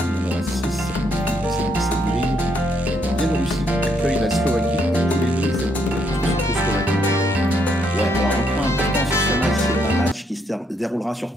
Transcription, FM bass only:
0.00 0.41 F2 medium
0.47 0.92 C2 medium
0.95 1.69 G1 medium
1.75 2.20 A#1 loud
2.23 2.97 F1 medium
3.03 3.48 C2 loud
3.51 4.25 G1 medium
4.31 4.76 D2 medium
4.79 5.54 F2 medium
5.59 6.04 C2 medium
6.07 6.82 G1 loud
6.87 7.32 G2 loud
7.35 8.09 F2 medium
8.14 8.59 C2 medium
8.63 9.37 G1 medium
9.42 9.87 D2 loud
9.90 10.12 F2 medium

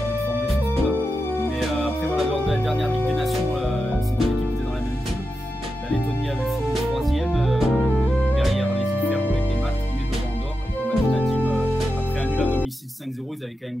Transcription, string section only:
0.00 0.74 C5 medium
0.00 0.74 E5 medium
0.00 0.74 A5 medium
0.00 4.17 D6 medium
0.78 4.18 D#4 medium
0.78 4.18 C5 medium
0.78 4.17 F#5 medium
4.17 7.56 F5 medium
4.17 12.65 G5 medium
4.17 7.56 A5 medium
7.58 10.93 A#4 medium
7.58 10.93 E5 medium
7.58 10.93 C6 medium
10.96 12.65 A4 medium
10.96 12.65 C5 medium
10.96 12.65 E6 medium

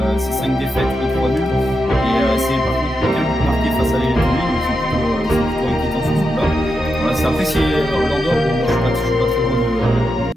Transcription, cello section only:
0.00 1.85 G3 medium
1.89 3.02 C4 loud
3.03 4.16 A#3 loud
4.16 5.27 C4 loud
5.28 6.39 A#3 medium
6.42 7.55 D#4 loud
7.54 8.65 G4 loud
8.67 9.79 C4 loud
9.81 10.33 A#3 medium

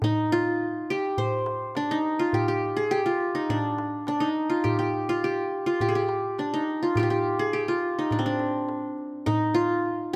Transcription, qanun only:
0.04 1.48 D#4 medium
0.32 1.67 F4 medium
0.90 2.16 G4 medium
1.18 2.24 C5 medium
1.77 1.97 D4 medium
1.91 3.34 D#4 medium
2.19 3.05 F4 medium
2.34 2.48 G4 medium
2.48 2.83 G4 medium
2.77 2.97 G#4 medium
2.91 4.17 G4 medium
3.06 4.40 F4 medium
3.35 3.56 D#4 medium
3.50 4.08 D4 medium
4.08 4.26 D4 medium
4.20 5.65 D#4 medium
4.50 5.09 F4 medium
4.64 4.78 G4 medium
4.79 5.24 G4 medium
5.09 5.66 F4 medium
5.24 5.81 G4 medium
5.66 6.82 F4 medium
5.81 5.95 G4 medium
5.89 6.01 G#4 medium
5.95 6.97 G4 medium
6.39 6.60 D4 medium
6.54 7.98 D#4 medium
6.83 6.99 F4 medium
6.97 7.68 F4 medium
6.97 7.02 G4 medium
7.03 7.10 G4 medium
7.10 7.45 G4 medium
7.39 7.59 G#4 medium
7.53 8.79 G4 medium
7.68 9.03 F4 medium
7.99 8.18 D#4 medium
8.12 8.25 D4 medium
8.19 9.79 C4 medium
8.26 9.32 D4 medium
9.26 10.16 D#4 medium
9.54 10.16 F4 medium

